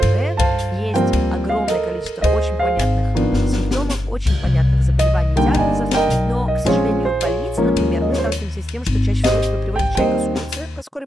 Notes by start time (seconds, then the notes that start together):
Already playing: F4 A4 C5
0.02 G2, kick, ride
0.37 C5 F5 A5, kick, ride
0.58 hi-hat pedal
0.94 F3 G3 A#3 C4 A#4 C5 G5, ride
1.13 D2, kick, ride
1.49 F5
1.68 A4 A#4 D#5, hi-hat pedal, ride
2.04 muted upright bass stroke, ride
2.22 D2 G#4 C5 D#5, kick, ride
2.59 G#4 C5 F5
2.77 G#1, hi-hat pedal, ride
3.15 D#3 F3 B3 D4, ride
3.32 G1, snare
3.52 snare
3.71 snare
3.89 snare, hi-hat pedal
4.25 C#2, kick, crash
4.44 C2, kick
4.99 D#5, hi-hat pedal, ride
5.36 D3 D#3 G3 A#3 G5, ride
5.54 G1 G#5, kick, ride
5.59 D5 D#5
5.91 G5, snare, ride
5.97 A#4 D#5
6.09 B1, hi-hat pedal
6.48 D#5
6.65 A#1 F3 G#3 C4 C#4 F4 G#4 C#5, kick, ride
7.05 C5
7.21 F4 G#4 C#5, hi-hat pedal, ride
7.57 F3 G#3 A#3 C#4
7.76 D#2, kick, ride
8.02 D#5
8.12 C#5, snare
8.18 C5
8.25 C#5
8.32 hi-hat pedal, ride
8.69 ride
8.86 G#1, kick, ride
9.24 G4 C5 D#5, snare, ride
9.42 hi-hat pedal
9.76 G5, kick, ride
9.95 D#2 D#3 G3 A#3 C4 C5 D#5 G5, kick, ride
10.35 snare
10.52 hi-hat pedal, ride